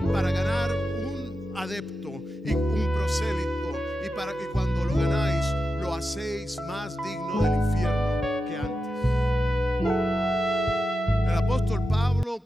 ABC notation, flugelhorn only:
X:1
M:6/8
L:1/8
Q:3/8=49
K:F#m
V:1 name="Flugelhorn"
c3 z3 | B3 c B B | e3 z3 | z d c B3 |
e4- e z |]